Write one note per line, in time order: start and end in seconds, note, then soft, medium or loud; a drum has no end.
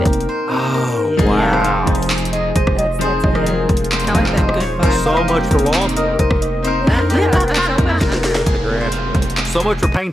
0.00 1.16 A#3 medium
0.00 0.49 C4 loud
0.00 1.16 C4 medium
0.00 0.51 D#4 medium
0.00 2.97 D#4 medium
0.00 1.24 G4 medium
0.00 0.53 A#4 loud
0.00 0.74 A#4 medium
0.00 0.28 C5 loud
0.00 0.70 D#5 medium
0.05 0.27 F1 loud
0.05 kick loud
0.05 closed hi-hat medium
0.13 closed hi-hat medium
0.21 closed hi-hat soft
0.29 1.53 C5 medium
0.49 1.00 C4 medium
0.49 1.01 D#4 medium
0.53 1.02 A#4 medium
0.74 2.86 A#4 medium
1.17 1.85 F1 loud
1.17 1.68 F3 loud
1.17 4.79 F3 medium
1.17 1.69 C4 loud
1.17 1.70 D#4 loud
1.17 2.33 G#4 loud
1.17 4.79 G#4 medium
1.17 kick loud
1.17 closed hi-hat medium
1.22 1.71 G#4 loud
1.42 1.64 F5 medium
1.53 3.01 C5 medium
1.53 cross-stick medium
1.64 4.17 F4 medium
1.64 closed hi-hat medium
1.85 2.53 F1 loud
1.85 2.53 F3 medium
1.85 2.54 C4 medium
1.85 2.54 D#4 medium
1.85 kick loud
1.85 closed hi-hat medium
1.90 2.55 G#4 medium
1.95 closed hi-hat medium
2.03 closed hi-hat medium
2.10 clap loud
2.10 closed hi-hat medium
2.18 closed hi-hat medium
2.25 closed hi-hat medium
2.33 3.46 G#4 medium
2.33 2.54 D#5 medium
2.33 closed hi-hat medium
2.56 2.66 F1 loud
2.56 2.77 C5 medium
2.56 4.14 D#5 medium
2.56 kick medium
2.56 closed hi-hat medium
2.67 3.22 F1 loud
2.67 kick loud
2.67 cross-stick loud
2.78 3.00 D#5 medium
2.78 closed hi-hat medium
2.99 3.25 F3 loud
2.99 3.26 C4 medium
2.99 3.27 D#4 medium
2.99 4.81 F4 medium
2.99 3.91 C5 loud
2.99 closed hi-hat medium
3.04 3.27 G#4 loud
3.24 3.67 F1 loud
3.24 3.45 D#5 loud
3.24 kick loud
3.33 3.92 F3 medium
3.33 3.93 C4 medium
3.33 3.94 D#4 medium
3.33 5.47 A#4 medium
3.33 cross-stick medium
3.37 3.95 G#4 medium
3.46 5.34 G#4 medium
3.46 closed hi-hat medium
3.69 4.13 F1 loud
3.69 kick loud
3.69 closed hi-hat medium
3.77 closed hi-hat medium
3.84 closed hi-hat medium
3.92 4.37 C5 medium
3.92 clap loud
3.92 closed hi-hat medium
4.00 closed hi-hat medium
4.07 closed hi-hat medium
4.12 4.36 F1 loud
4.12 4.63 F3 medium
4.12 4.64 C4 medium
4.12 4.65 D#4 medium
4.12 5.16 D#5 medium
4.12 4.36 F5 medium
4.12 kick loud
4.12 closed hi-hat medium
4.17 4.66 F4 medium
4.26 clap medium
4.37 4.62 F1 loud
4.37 4.66 C5 medium
4.37 4.59 D#5 medium
4.37 kick loud
4.37 closed hi-hat medium
4.49 cross-stick loud
4.60 4.73 D#1 loud
4.60 4.82 C5 medium
4.60 4.89 C#5 medium
4.60 open hi-hat medium
4.72 4.82 F1 medium
4.80 5.48 F1 loud
4.80 8.43 A#3 medium
4.80 5.32 C4 loud
4.80 8.43 C4 medium
4.80 5.33 D#4 medium
4.80 8.43 D#4 medium
4.80 6.64 C5 loud
4.80 kick loud
4.80 closed hi-hat medium
4.85 5.34 A#4 loud
5.06 5.27 F5 loud
5.17 6.19 D#5 medium
5.17 cross-stick medium
5.28 7.10 G4 medium
5.28 closed hi-hat medium
5.48 6.16 F1 loud
5.48 6.16 C4 medium
5.48 6.17 D#4 medium
5.48 kick loud
5.48 closed hi-hat medium
5.53 6.19 A#4 medium
5.59 closed hi-hat medium
5.66 closed hi-hat medium
5.74 clap loud
5.74 closed hi-hat medium
5.81 closed hi-hat medium
5.89 closed hi-hat medium
5.96 6.98 A#4 medium
5.96 6.18 D#5 loud
5.96 closed hi-hat medium
6.19 6.30 F1 loud
6.19 6.41 C5 medium
6.19 7.98 D#5 medium
6.19 kick medium
6.19 closed hi-hat medium
6.30 6.85 F1 loud
6.30 kick loud
6.30 cross-stick loud
6.42 6.63 D#5 medium
6.42 closed hi-hat medium
6.62 6.89 C4 loud
6.62 6.90 D#4 medium
6.62 7.55 C5 loud
6.62 closed hi-hat medium
6.67 6.91 A#4 loud
6.87 7.31 F2 loud
6.87 7.09 C5 medium
6.87 kick loud
6.96 7.56 C4 medium
6.96 7.57 D#4 medium
6.96 8.01 A#4 medium
6.96 cross-stick medium
7.01 7.58 A#4 loud
7.10 8.52 G4 medium
7.10 closed hi-hat medium
7.33 7.76 F1 loud
7.33 kick loud
7.33 closed hi-hat medium
7.40 closed hi-hat medium
7.48 closed hi-hat soft
7.55 8.80 C5 loud
7.55 clap loud
7.55 closed hi-hat medium
7.76 8.00 F2 loud
7.76 8.27 C4 medium
7.76 8.28 D#4 medium
7.76 kick medium
7.76 closed hi-hat medium
7.80 8.29 A#4 medium
8.01 8.45 F1 loud
8.01 9.97 A#4 medium
8.01 kick medium
8.01 snare medium
8.01 closed hi-hat medium
8.12 snare medium
8.24 snare loud
8.24 open hi-hat medium
8.35 snare loud
8.46 9.12 F1 loud
8.46 9.60 G#4 loud
8.46 kick loud
8.46 closed hi-hat medium
8.46 downlifter medium
8.81 9.97 C5 medium
8.92 9.97 F4 medium
8.92 closed hi-hat medium
9.15 9.80 F1 loud
9.15 kick loud
9.15 closed hi-hat medium
9.22 closed hi-hat medium
9.30 closed hi-hat medium
9.37 clap loud
9.37 closed hi-hat medium
9.45 closed hi-hat medium
9.53 closed hi-hat medium
9.60 9.97 G#4 medium
9.60 closed hi-hat medium
9.83 9.94 F1 loud
9.83 9.97 D#5 medium
9.83 kick medium
9.83 closed hi-hat medium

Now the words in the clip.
it. Oh, yes. wow. That's that's a yeah. pretty wow. kind of like that good vibe. So much for lawn work. Yeah, yeah right. So much for just let the grass grow. Yeah. So much for paying